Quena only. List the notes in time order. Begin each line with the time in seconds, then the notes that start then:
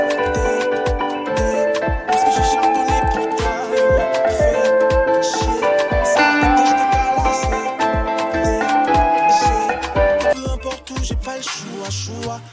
Already playing: D5
0.19 B4
1.27 C5
1.54 D5
1.82 E5
2.08 F#5
2.23 G5
3.71 C5
3.98 E5 F5
4.39 D5
4.52 C5
5.63 D5
5.90 D5
6.16 A5
6.43 G5
7.78 E5
8.06 E5
8.61 G5
8.87 G#5
9.95 D5
10.24 D5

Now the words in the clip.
D, D. Parce que j'ai charbonné pour toi et moi. Fais chier, ça a pété, j't'ai calassé. D, G. Peu importe où, j'ai pas le choix, choix.